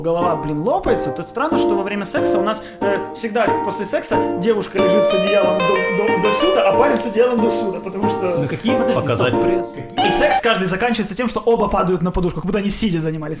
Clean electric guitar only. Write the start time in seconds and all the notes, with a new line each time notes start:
4.79 D5
5.10 D#5
5.27 D#5
5.60 C5
5.76 A#4
6.08 A#4
6.25 C5
6.40 D5
9.98 G#5
10.31 G5